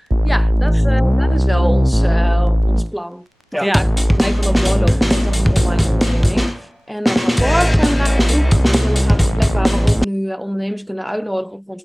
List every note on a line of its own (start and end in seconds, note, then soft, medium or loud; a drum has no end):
0.10 1.03 A1 medium
1.01 1.87 C2 medium
1.92 2.78 A1 medium
3.74 4.60 A1 loud
3.74 kick loud
3.74 closed hi-hat medium
3.97 closed hi-hat medium
4.10 kick medium
4.20 snare loud
4.20 closed hi-hat medium
4.43 closed hi-hat medium
4.55 snare soft
4.65 4.94 A1 medium
4.65 closed hi-hat medium
4.88 kick medium
4.88 closed hi-hat medium
5.01 5.51 A1 medium
5.01 snare medium
5.10 snare loud
5.10 closed hi-hat medium
5.33 closed hi-hat medium
5.46 kick medium
5.56 6.42 A1 loud
5.56 kick loud
5.56 closed hi-hat medium
5.79 kick loud
5.79 closed hi-hat medium
6.01 snare loud
6.01 closed hi-hat loud
6.23 kick medium
6.23 closed hi-hat medium
6.37 snare soft
7.06 snare medium
7.16 snare medium
7.28 snare medium
7.37 8.30 A1 loud
7.37 kick loud
7.37 closed hi-hat medium
7.37 crash medium
7.61 closed hi-hat medium
7.74 kick loud
7.83 snare loud
7.83 closed hi-hat medium
8.05 closed hi-hat medium
8.19 snare soft
8.28 9.14 C2 loud
8.28 closed hi-hat medium
8.51 kick medium
8.51 closed hi-hat medium
8.65 snare medium
8.73 snare loud
8.73 closed hi-hat loud
8.96 closed hi-hat medium
9.10 kick loud
9.19 10.05 A1 loud
9.19 kick medium
9.19 closed hi-hat medium
9.42 kick medium
9.42 closed hi-hat medium
9.65 snare loud
9.65 closed hi-hat medium
9.87 kick loud
9.87 closed hi-hat medium
10.02 snare soft